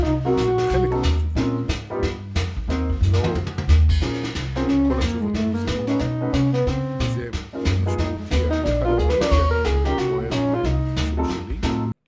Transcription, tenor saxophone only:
X:1
M:4/4
L:1/8
Q:"Swing" 1/4=181
K:Bbm
V:1 name="Tenor saxophone"
E G6 z | z8 | z8 | z3 C D C B, A, |
=A, B, _C D ^D2 ^C =B, | C3 z4 z | E A, _C E =D F (3A _c =d | d B A =G _G B, D F |
E3 z4 z |]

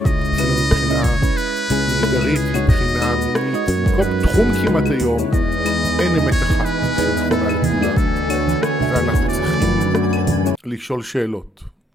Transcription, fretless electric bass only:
X:1
M:4/4
L:1/8
Q:"Swing 16ths" 1/4=91
K:C#m
V:1 name="Fretless electric bass" clef=bass
C,,4 z C,,3 | D,,2 z F,,2 F,, C,, D,, | E,,4 z E,,3 | =D,,2 z E,,2 F,,3 |]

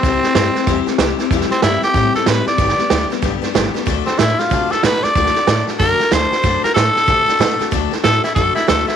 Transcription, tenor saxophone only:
X:1
M:4/4
L:1/8
Q:"Swing" 1/4=187
K:Dmix
V:1 name="Tenor saxophone"
C4- C z3 | z C E G2 A B d- | d3 z4 z | z C E =F2 A B d- |
d3 z _B2 c2- | c _B A6 | z2 A E A E A E |]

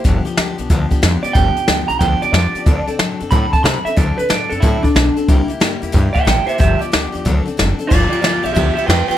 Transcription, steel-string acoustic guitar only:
X:1
M:4/4
L:1/8
Q:"Swing" 1/4=183
K:Gmix
V:1 name="Steel-string acoustic guitar"
[G,,D,F,B,DG] [F,B,DG] [F,B,DG] [F,B,DG] [G,,D,F,B,DG] [F,B,DG] [F,B,DG] [F,B,DG] | [G,,D,F,B,DG] [F,B,DG] [F,B,DG] [F,B,DG] [G,,D,F,B,DG] [F,B,DG] [F,B,DG] [F,B,DG] | [D,^F,CDA] [CDA] [F,CDA] [CDA] [D,F,CDA] [CDA] [F,CDA] [CDA] | [D,^F,CDA] [CDA] [F,CDA] [CDA] [D,F,CDA] [CDA] [F,CDA] [CDA] |
[C,G,_B,EG] [B,EG] [G,B,EG] [B,EG] [C,G,B,EG] [B,EG] [G,B,EG] [B,EG] | [G,,D,F,B,DG] [F,B,DG] [F,B,DG] [F,B,DG] [D,^F,CDA] [CDA] [F,CDA] [CDA] | [G,,D,F,B,FG] [F,B,FG] [F,B,FG] [F,B,FG] [G,,D,F,B,FG] [F,B,FG] [F,B,FG] [F,B,FG] |]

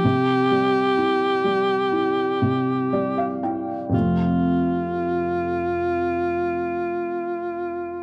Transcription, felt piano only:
X:1
M:4/4
L:1/16
Q:1/4=58
K:F
V:1 name="Felt piano"
z12 d f g2 | z16 |]
V:2 name="Felt piano" clef=bass
C,2 G,2 E2 G,2 E2 C,2 G,2 E2 | [F,,C,F,A,C]16 |]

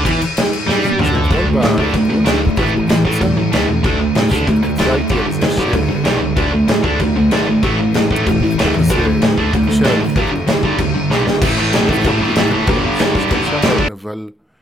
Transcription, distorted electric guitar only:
X:1
M:4/4
L:1/8
Q:1/4=190
K:Amix
V:1 name="Distorted electric guitar" clef=bass
E, z3 G,2 D,2 | [D,A,D] [D,A,] [D,A,] [D,A,D] [D,A,] [D,A,] [D,A,D] [D,A,] | [A,,E,A,] [A,,E,] [A,,E,] [A,,E,A,] [A,,E,] [A,,E,] [A,,E,A,] [A,,E,] | [D,A,D] [D,A,] [D,A,] [D,A,D] [D,A,] [D,A,] [D,A,D] [D,A,] |
[G,,D,G,] [G,,D,] [G,,D,] [G,,D,G,] [G,,D,] [G,,D,] [G,,D,G,] [G,,D,] | [D,A,D] [D,A,] [D,A,] [D,A,D] [D,A,] [D,A,] [D,A,D] [D,A,] | [A,,E,A,] [A,,E,] [A,,E,] [A,,E,A,] [A,,E,] [A,,E,] [A,,E,A,] [A,,E,] | [D,A,D] [D,A,] [D,A,] [D,A,D] [D,A,] [D,A,] [D,A,D] [D,A,] |
[G,,D,G,] [G,,D,] [G,,D,] [G,,D,G,] [G,,D,] [G,,D,] [G,,D,G,] [G,,D,] | [A,,E,A,] [A,,E,A,] [A,,E,A,] [A,,E,A,] [A,,E,A,] [A,,E,A,] [A,,E,A,] [A,,E,A,] | [G,,D,G,] [G,,D,G,] [G,,D,G,] [G,,D,G,] [G,,D,G,] [G,,D,G,] [G,,D,G,] [D,A,D] |]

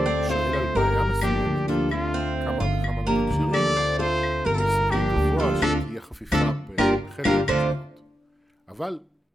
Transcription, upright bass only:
X:1
M:4/4
L:1/8
Q:1/4=129
K:Dm
V:1 name="Upright bass" clef=bass
D,,3 G,,,3 D,,2- | D,,3 G,,,3 D,,2- | D,,3 G,,,3 D,,2 | D,, z2 D,, z G,,, z G,,, |
D,, z6 z |]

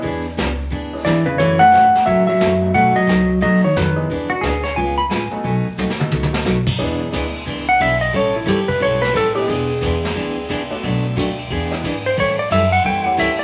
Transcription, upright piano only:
X:1
M:4/4
L:1/8
Q:"Swing" 1/4=178
K:Emix
V:1 name="Upright piano"
z4 z [G,B,DEG]3 | z6 z [A,B,^DFA] | z6 z [G,B,DEG] | z6 z [A,B,^DFA] |
z3 [A,B,^DFA]2 [A,B,DFA] z2 | [G,B,DEG]2 [G,B,DEG] z4 z | z6 z [G,B,DEG] | z6 z [A,B,DFA]- |
[A,B,DFA]2 z3 [G,B,DEG] z2 | z4 z [=G,A,CE=G]3 |]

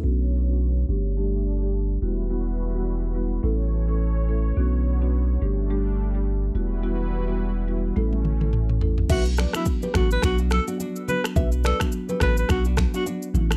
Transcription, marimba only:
X:1
M:4/4
L:1/16
Q:"Swing 16ths" 1/4=106
K:Bm
V:1 name="Marimba"
[B,CDF]3 [B,CDF] z2 [G,A,DG]2 [G,A,DG]3 [G,A,DG]3 [G,B,EF]2 | [G,B,EF]3 [G,B,EF] z2 [G,B,EF]2 [A,CEA]3 [A,CEA]3 [A,CEA]2 | [B,CDF]3 [B,CDF] z2 [G,A,DG]2 [G,A,DG]3 [G,A,DG]3 [G,B,EF]2 | [G,B,EF]3 [G,B,EF] z2 [G,B,EF]2 [A,CEA]3 [A,CEA]3 [A,CEA]2 |
[F,B,DF]3 [F,B,DF]3 [F,B,DF]2 [F,B,DF]3 [F,B,DF] z2 [F,B,DF]2 | [F,B,DF]3 [F,B,DF]3 [F,B,DF]2 [F,B,DF]3 [F,B,DF] z2 [E,A,CE]2 |]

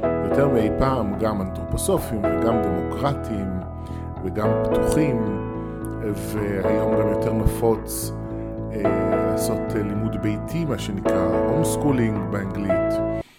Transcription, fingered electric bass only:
X:1
M:4/4
L:1/8
Q:1/4=109
K:Amix
V:1 name="Fingered electric bass" clef=bass
E,,, E,,, E,,, E,,, E,,, E,,, E,,, E,,, | E,,, E,,, E,,, E,,, E,,, E,,, E,,, E,,, | A,,, A,,, A,,, A,,, A,,, A,,, A,,, A,,, | A,,, A,,, A,,, A,,, A,,, A,,, A,,, A,,, |
A,,, A,,, A,,, A,,, A,,, A,,, A,,, A,,, | A,,, A,,, A,,, A,,, A,,, A,,, A,,, A,,, |]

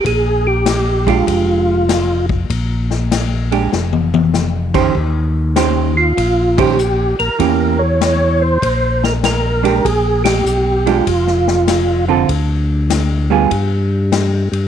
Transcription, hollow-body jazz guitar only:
X:1
M:4/4
L:1/8
Q:"Swing" 1/4=98
K:Bbmix
V:1 name="Hollow-body jazz guitar"
z3 [A,DG]3 z2 | z3 [A,DG] z3 [E,_DGc] | z2 [E,_DGc] z2 [E,DGc] z2 | [=E,B,^CG] z6 [A,DG] |
z3 [A,DG] z3 [D,CF=A] | z3 [G,_CFA] z4 |]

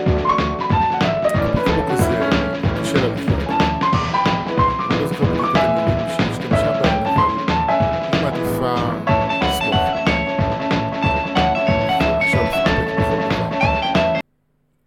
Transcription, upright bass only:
X:1
M:4/4
L:1/8
Q:"Swing" 1/4=186
K:A
V:1 name="Upright bass" clef=bass
D,, z D,, z F,, z G,,, z | A,,, z C,, z E,, z C,, z | A,,, z A,,, z C,, z D,, z | E,,, z G,,, z B,,, z G,,, z |
E,,, z E,,, z G,,, z A,,, z | A,,, z C,, z E,, z ^D,, z | E,,, z E,,, z G,,, z G,,, z | A,,, z C,, z E,, z C,, z |
A,,, z A,,, z C,, z D,, z | A,,, z C,, z E,, z C,, z | A,,, z A,,, z C,, z E,, z |]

